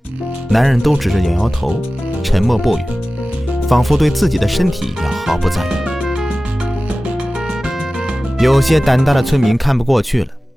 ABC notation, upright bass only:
X:1
M:4/4
L:1/8
Q:1/4=201
K:Fm
V:1 name="Upright bass" clef=bass
F,,,3 B,,,3 D,,2- | D,,3 C,,3 F,,2- | F,,3 B,,,3 D,,2- | D,,3 C,,3 F,,2- |
F,,3 F,,3 D,,2- | D,,3 A,,,3 B,,,2- | B,,,3 F,,3 C,,2- | C,,3 =E,,3 F,,2 |]